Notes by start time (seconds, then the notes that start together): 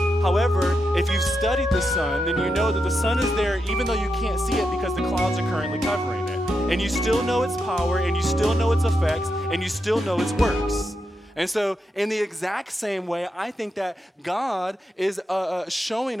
Already playing: E2
0.00 G#4
0.61 D#2, kick, snare, hi-hat pedal, ride
1.07 C#5, ride
1.26 B1, kick, ride
1.71 B4, kick, crash
1.91 C#2, hi-hat pedal
2.36 C#2 D#3 G3 C#4 F#4 A#4
2.56 D#2, kick, ride
3.04 A#4
3.22 B1 G#4, kick, snare, hi-hat pedal, ride
3.67 G4, ride
3.86 A#1, kick, ride
4.52 C#2 F#4, kick, snare, hi-hat pedal, ride
4.98 F#3 B3 D#4
5.17 G#2 F#4, kick, ride
5.63 G#2 D#4
5.82 F#2 F#4, kick, snare, hi-hat pedal, ride
6.27 ride
6.48 B1 F#3 B3 D#4 G#4, kick, ride
6.93 F#4, snare
7.13 F#2, kick, snare, hi-hat pedal, ride
7.57 F#2 G4, ride
7.78 D#2, kick, ride
8.24 D#3 G3 C#4
8.43 E2, kick, snare, hi-hat pedal, ride
8.88 ride
9.09 F#2, kick, ride
9.74 G2, hi-hat pedal
9.96 snare
10.18 G#3 D#4 F#4 B4, snare
10.38 G#1 G#3 D#4 F#4 G#4 B4, kick, snare, crash